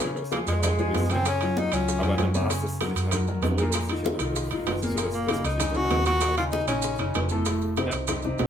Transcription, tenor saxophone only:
0.32 0.39 A#3 medium
0.48 1.13 G#3 medium
1.12 1.26 C4 loud
1.28 1.61 C#4 medium
1.59 1.76 D#4 loud
1.74 2.35 C#4 loud
5.14 5.43 A#3 medium
5.46 5.78 D#4 medium
5.76 6.06 F#4 loud
6.07 6.35 F#4 loud
6.38 6.44 F4 medium
6.52 6.67 D#4 medium
6.68 7.26 C#4 medium

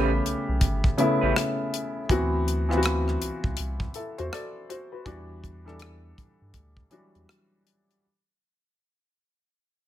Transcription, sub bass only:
0.00 0.21 A1 loud
0.26 0.35 B1 soft
0.49 0.63 B1 medium
0.62 0.91 G1 medium
1.23 1.34 A1 medium
2.10 3.17 D2 medium
3.22 3.31 C2 soft
3.45 3.56 C2 medium
3.59 3.88 C2 medium
4.19 4.30 E2 medium
5.07 6.13 E2 loud
6.19 6.27 G2 soft
6.41 6.52 G2 medium
6.55 6.84 D2 medium
7.15 7.26 E2 medium

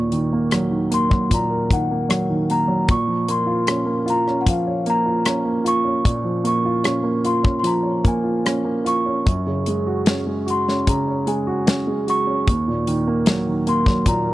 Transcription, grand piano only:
0.00 2.86 D#2 soft
0.00 1.28 A#2 soft
0.12 0.69 D#3 soft
0.33 0.89 A#3 soft
0.53 1.08 F#3 soft
0.71 1.69 D#3 soft
0.91 1.90 A#3 soft
1.09 2.07 F#3 soft
1.30 2.85 A#2 medium
1.50 2.85 A#4 soft
1.71 2.28 D#3 medium
1.91 2.48 A#3 soft
2.09 2.66 F#3 soft
2.30 2.88 D#3 soft
2.50 2.88 A#3 soft
2.68 2.88 F#3 soft
2.88 6.01 A#2 medium
3.08 4.44 F3 soft
3.28 3.84 A#3 soft
3.46 4.04 F4 medium
3.68 4.26 C#4 soft
3.86 4.85 A#3 soft
4.06 5.04 F4 medium
4.27 5.25 C#4 soft
4.46 6.23 F3 medium
4.67 6.22 C#5 soft
4.86 5.43 A#3 medium
5.06 5.63 F4 soft
5.26 5.83 C#4 soft
5.45 6.43 A#3 soft
5.64 6.64 F4 soft
5.84 6.82 C#4 soft
6.04 9.22 A#2 medium
6.24 7.62 F3 soft
6.44 7.02 A#3 soft
6.65 7.23 F4 soft
6.84 7.42 C#4 medium
7.03 8.02 A#3 soft
7.24 8.22 F4 soft
7.43 8.44 C#4 soft
7.63 9.22 F3 medium
7.83 9.22 C#5 soft
8.04 8.63 A#3 medium
8.24 8.83 F4 soft
8.45 9.04 C#4 soft
8.64 9.24 A#3 soft
8.85 9.25 F4 soft
9.06 9.26 C#4 soft
9.26 12.43 F#2 soft
9.46 10.86 C#3 soft
9.67 10.25 G#3 soft
9.87 10.45 F#4 soft
10.07 10.67 C#4 medium
10.27 11.25 G#3 soft
10.46 11.46 F#4 soft
10.68 11.65 C#4 soft
10.87 12.43 C#3 medium
11.07 12.43 C#5 soft
11.27 11.86 G#3 soft
11.47 12.05 F#4 medium
11.66 12.25 C#4 soft
11.87 12.45 G#3 soft
12.07 12.46 F#4 medium
12.27 12.47 C#4 medium
12.47 14.33 D#2 medium
12.68 14.05 A#2 medium
12.87 13.45 D#3 medium
13.07 13.65 A#3 medium
13.27 13.86 F#3 soft
13.47 14.33 D#3 soft
13.67 14.33 A#3 soft
13.87 14.33 F#3 soft
14.06 14.33 A#2 medium
14.26 14.33 A#4 soft

